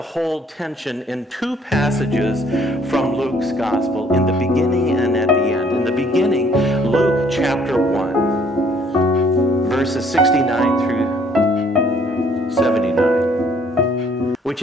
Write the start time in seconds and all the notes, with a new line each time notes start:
1.72 C#2
2.12 B3 E4
2.52 C#4 E4
2.92 C#4 E4
3.32 B3 E4
3.71 C#4 E4
4.10 F#2
4.49 B3 F#4
4.89 C#4 F#4
5.29 C#4 F#4 D#5
5.71 B3 F#4
6.12 C#4 F#4
6.53 C#2 C#5
6.94 G#3 E4 B4
7.37 C#4 E4
7.75 C#4 E4 A#4
8.14 G#3 E4 G#4
8.56 C#4 E4
8.95 F#2 F#4
9.36 B3 C#4
9.78 C#4
10.18 C#4 F#5
10.58 B3 C#4 B5 C#6
10.65 C#6
10.98 C#4
11.35 G#2 E5
11.75 B3 E4 D#5
12.17 B3 E4
12.57 B3 E4 C#5
12.97 B3 E4 B4
13.39 B3 E4
13.77 B2 D#5
14.20 B3 F#4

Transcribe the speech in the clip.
hold tension in two passages from Luke's gospel in the beginning and at the end. In the beginning, Luke chapter 1, verses 69 through 79, which